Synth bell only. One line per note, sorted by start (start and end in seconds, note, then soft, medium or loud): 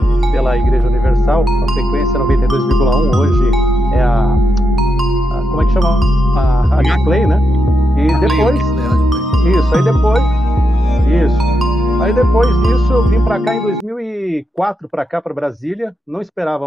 0.23 1.43 G#5 medium
1.47 1.67 A#5 medium
1.68 2.47 C6 loud
2.50 2.70 D6 medium
2.71 2.91 C6 medium
2.92 3.12 C6 medium
3.13 3.32 D#6 medium
3.53 4.74 G#5 medium
4.78 4.98 A#5 medium
4.99 5.78 C6 loud
5.82 6.01 D6 medium
6.02 6.22 C6 medium
6.85 8.05 G#5 medium
8.09 8.29 A#5 medium
8.30 9.08 C6 loud
9.12 9.32 D6 medium
9.34 9.52 C6 medium
9.54 9.73 C6 medium
9.74 9.94 D#6 medium
10.16 11.36 G#5 medium
11.40 11.60 A#5 medium
11.61 12.40 C6 loud
12.43 12.63 D6 medium
12.64 12.84 C6 medium
13.47 13.80 G#5 medium